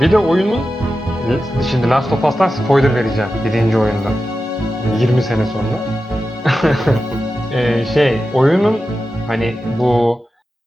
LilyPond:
<<
  \new Staff \with { instrumentName = "Violin section" } { \time 4/4 \key fis \minor \tempo 4 = 119 gis''1 | fis''1~ | fis''1 | fis''1~ |
fis''2.~ fis''8 r8 | }
  \new Staff \with { instrumentName = "Violin section" } { \time 4/4 \key fis \minor b'1 | cis''1~ | cis''1 | cis''1~ |
cis''2.~ cis''8 r8 | }
  \new Staff \with { instrumentName = "Viola section" } { \time 4/4 \key fis \minor gis8 r8 e'8 gis8 b8 e'8 gis8 b8 | a8 r8 e'8 a8 cis'8 e'8 a8 cis'8 | a8 r8 e'8 a8 cis'8 e'8 a8 cis'8 | a8 r8 fis'8 a8 cis'8 fis'8 a8 cis'8 |
a8 r8 fis'8 a8 cis'8 fis'8 a8 cis'8 | }
  \new Staff \with { instrumentName = "French horn section" } { \time 4/4 \key fis \minor << { b1 | cis'1~ | cis'1 | cis'1~ |
cis'2.~ cis'8 r8 | } \\ { gis1~ | gis2 fis2~ | fis1 | fis1~ |
fis2.~ fis8 r8 | } >> }
  \new Staff \with { instrumentName = "Cello section" } { \clef bass \time 4/4 \key fis \minor e,8 r8 e,8 e,8 e,8 e,8 e,8 e,8 | a,8 r8 a,8 a,8 a,8 a,8 a,8 a,8 | a,8 r8 a,8 a,8 a,8 a,8 a,8 a,8 | a,8 r8 a,8 a,8 a,8 a,8 a,8 a,8 |
a,8 r8 a,8 a,8 a,8 a,8 a,8 a,8 | }
  \new Staff \with { instrumentName = "Double bass section" } { \clef bass \time 4/4 \key fis \minor e,,8 r8 e,,8 e,,8 e,,8 e,,8 e,,8 e,,8 | a,,8 r8 a,,8 a,,8 a,,8 a,,8 a,,8 a,,8 | a,,8 r8 a,,8 a,,8 a,,8 a,,8 a,,8 a,,8 | a,,8 r8 a,,8 a,,8 a,,8 a,,8 a,,8 a,,8 |
a,,8 r8 a,,8 a,,8 a,,8 a,,8 a,,8 a,,8 | }
>>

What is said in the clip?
Bir de oyunun şimdi Last of Us'tan spoiler vereceğim birinci oyundan. 20 sene sonra. Ee, şey oyunun Hani bu